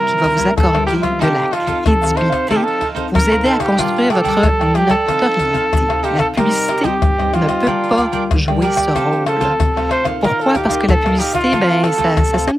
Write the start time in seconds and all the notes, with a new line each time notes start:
Already playing: C3 G3 A#3 E4 A#4 C5 E5
0.10 pandeiro, shaker
0.21 E4 A#4 C5 E5, pandeiro, shaker, surdo
0.36 G3 A#3 E4 A#4 C5 E5, pandeiro, shaker, surdo
0.57 G2 A4, pandeiro, tamborim, shaker, surdo
0.73 G3 A#3 E4 A#4 C5 E5, pandeiro, tamborim, shaker
0.86 E4 G4 A#4 C5 E5, pandeiro, shaker
1.02 F4 A#4 C5 E5, pandeiro, tamborim, shaker, surdo
1.19 F3 C4 D#4 G4 A4 C5 F5, pandeiro, tamborim, shaker, surdo
1.39 pandeiro, shaker
1.51 D#4 F4 A4 C5 F5, pandeiro, tamborim, shaker
1.66 C4 D#4 A4 C5 F5, pandeiro, shaker, surdo
1.86 C3 A4, pandeiro, tamborim, shaker, surdo
2.01 C4 D#4 A4 C5 F5, pandeiro, tamborim, shaker
2.15 D#4 A4 C5 F5, pandeiro, tamborim
2.30 A4 C5 F5, pandeiro, tamborim, shaker, surdo
2.49 F3 C4 D#4 A4 C5 F5, pandeiro, tamborim, shaker, surdo
2.56 G4
2.64 A4, pandeiro, shaker
2.80 D#4 A4 C5 F5, pandeiro, surdo
2.94 C4 D#4 A4 C5 F5, pandeiro, shaker, surdo
3.14 C3 A#4, pandeiro, tamborim, shaker, surdo
3.31 C4 D#4 A4 C5 F5, pandeiro, tamborim, shaker
3.44 D#4 A4 C5 F5, pandeiro, shaker
3.59 G4 A4 C5 F5, pandeiro, tamborim, shaker, surdo
3.77 A#2 G3 D4 F4 A#4 D5 G5, pandeiro, tamborim, shaker, surdo
3.96 pandeiro, shaker
4.09 D4 A4 A#4 D5 G5, pandeiro, tamborim
4.23 G3 D4 F4 A#4 D5 G5, pandeiro, shaker, surdo
4.43 F3, pandeiro, tamborim, shaker, surdo
4.59 A#4 D5 G5, pandeiro, tamborim, shaker
4.74 G3 D4 F4 G4 A#4 D5 G5, pandeiro, tamborim, shaker
4.88 A4 A#4 D5 G5, pandeiro, tamborim, shaker, surdo
5.06 F3 C4 D#4 A4 C5 F5, pandeiro, tamborim, shaker, surdo
5.25 pandeiro, shaker
5.37 D#4 A4 C5 F5, pandeiro, shaker, surdo
5.53 C4 D#4 A4 C5 F5, pandeiro, shaker, surdo
5.72 C3, pandeiro, tamborim, shaker, surdo
5.88 C4 D#4 A4 C5 F5, pandeiro, tamborim, shaker
6.03 D#4 G4 A4 C5 F5, pandeiro, shaker
6.18 A4 C5 F5, pandeiro, tamborim, shaker, surdo
6.36 C3 G3 C4 D#4 G4 A#4 C5 D#5, pandeiro, tamborim, shaker, surdo
6.55 pandeiro, shaker
6.68 D#4 G4 C5 D#5, pandeiro, tamborim, shaker
6.83 G3 C4 D#4 G4 C5 D#5, pandeiro, shaker, surdo
7.02 G2, pandeiro, tamborim, shaker, surdo
7.18 G3 C4 D#4 G4 C5 D#5, pandeiro, tamborim, shaker
7.33 D#4 F4 G4 C5 D#5, pandeiro, tamborim, shaker
7.47 G4 C5 D#5, pandeiro, tamborim, shaker, surdo
7.66 D3 G3 A#3 D4 F4 A#4 D5 G5, pandeiro, tamborim, shaker, surdo
7.84 pandeiro, shaker
7.98 D4 A#4 D5 G5, pandeiro, shaker, surdo
8.12 G3 A#3 D4 F4 A#4 D5 G5, pandeiro, shaker, surdo
8.31 D3, pandeiro, tamborim, shaker, surdo
8.48 G3 A#3 F4 A#4 D5 G5, pandeiro, tamborim, shaker
8.62 D4 G4 A#4 D5 G5, pandeiro, shaker
8.76 A#4 D5 G5, pandeiro, tamborim, shaker, surdo
8.95 F3 A3 C4 F4 A4 C5 F5, pandeiro, tamborim, shaker, surdo
9.12 pandeiro, shaker
9.26 F4 A4 C5 F5, pandeiro, tamborim
9.40 A3 C4 F4 A4 C5 F5, pandeiro, shaker, surdo
9.59 C3, pandeiro, tamborim, shaker, surdo
9.76 A3 C4 F4 A4 C5 F5, pandeiro, tamborim, shaker
9.89 F4 A4 C5 F5, pandeiro, tamborim
10.04 A#3 D#4 F4 A4 C5 F5, pandeiro, tamborim, shaker, surdo
10.22 D#3 F4 A#4 D#5 F5, pandeiro, tamborim, shaker, surdo
10.41 A4, pandeiro, shaker
10.54 F4 G4 A#4 D#5 F5, pandeiro, shaker, surdo
10.69 A#3 D#4 F4 A#4 D#5 F5, pandeiro, shaker, surdo
10.88 A#2 A4, pandeiro, tamborim, shaker, surdo
11.04 A#3 D#4 F4 A#4 D#5 F5, pandeiro, tamborim, shaker
11.18 F4 G4 A#4 D#5 F5, pandeiro, shaker
11.33 F4 A#4 D#5 F5, pandeiro, tamborim, shaker, surdo
11.52 F3 A3 C4 F4 A4 C5 F5, pandeiro, tamborim, shaker, surdo
11.70 pandeiro, shaker
11.83 F4 A4 C5 F5, pandeiro, tamborim, shaker
11.98 A3 C4 F4 A4 C5 F5, pandeiro, shaker, surdo
12.17 C3, pandeiro, tamborim, shaker, surdo
12.33 A3 C4 F4 A4 C5 F5, pandeiro, tamborim, shaker
12.47 F4 G4 A4 C5 F5, pandeiro, tamborim, shaker